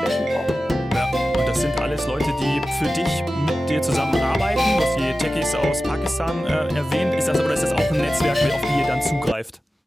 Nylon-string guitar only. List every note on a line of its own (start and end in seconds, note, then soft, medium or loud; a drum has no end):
0.06 0.69 C3 medium
0.06 0.70 A3 medium
0.06 0.69 C4 medium
0.06 0.70 F4 medium
0.70 0.91 E3 medium
0.70 0.91 A3 medium
0.70 0.91 C4 medium
0.70 0.91 F4 medium
0.91 muted nylon-string guitar stroke medium
1.13 1.32 F3 medium
1.13 1.33 A#3 medium
1.13 1.33 C4 medium
1.13 1.33 F4 medium
1.33 1.76 F3 soft
1.33 1.76 A#3 medium
1.33 1.76 C4 medium
1.33 1.77 F4 medium
1.76 2.40 D3 medium
1.76 2.41 A3 medium
1.76 2.41 D4 medium
1.76 2.41 F4 medium
2.41 2.63 A3 medium
2.41 2.62 D4 medium
2.41 2.62 F4 medium
2.63 muted nylon-string guitar stroke medium
2.84 3.04 F3 medium
2.84 3.05 A#3 medium
2.84 3.05 C4 medium
2.84 3.05 F4 medium
3.06 3.48 F3 soft
3.06 3.48 A#3 medium
3.06 3.48 C4 soft
3.06 3.48 F4 medium
3.48 4.12 C3 medium
3.48 4.12 A3 medium
3.48 4.12 C4 medium
3.48 4.12 F4 medium
4.13 4.34 E3 medium
4.13 4.34 A3 medium
4.13 4.33 C4 medium
4.13 4.33 F4 medium
4.34 muted nylon-string guitar stroke medium
4.55 4.76 F3 medium
4.55 4.77 A#3 medium
4.55 4.76 C4 medium
4.55 4.76 F4 medium
4.77 5.19 F3 soft
4.77 5.19 A#3 soft
4.77 5.20 C4 soft
4.77 5.20 F4 soft
5.19 5.83 D3 medium
5.19 5.83 A3 medium
5.19 5.84 D4 medium
5.19 5.83 F4 medium
5.84 6.05 A3 soft
5.84 6.05 D4 medium
5.84 6.05 F4 medium
6.06 muted nylon-string guitar stroke medium
6.27 6.46 F3 medium
6.27 6.47 A#3 medium
6.27 6.47 C4 medium
6.27 6.47 F4 medium
6.47 6.90 F3 medium
6.47 6.90 A#3 medium
6.47 6.91 C4 soft
6.47 6.91 F4 medium
6.91 7.55 C3 medium
6.91 7.55 A3 medium
6.91 7.55 C4 medium
6.91 7.55 F4 medium
7.55 7.77 E3 medium
7.55 7.77 A3 medium
7.55 7.76 C4 medium
7.55 7.76 F4 medium
7.77 muted nylon-string guitar stroke medium
7.98 8.18 F3 medium
7.98 8.19 A#3 medium
7.98 8.19 C4 medium
7.98 8.19 F4 medium
8.19 8.62 F3 soft
8.19 8.62 A#3 medium
8.19 8.62 C4 soft
8.19 8.62 F4 medium
8.62 9.26 D3 medium
8.62 9.26 A3 medium
8.62 9.26 D4 medium
8.62 9.26 F4 medium
9.26 9.32 A3 medium
9.26 9.32 D4 medium
9.26 9.32 F4 medium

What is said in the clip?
besten braucht. Ja, und das sind alles Leute, die für dich mit dir zusammen arbeiten. Du hast die Techies aus Pakistan äh, erwähnt. Ist das, oder ist das auch ein Netzwerk, auf die ihr dann zugreift?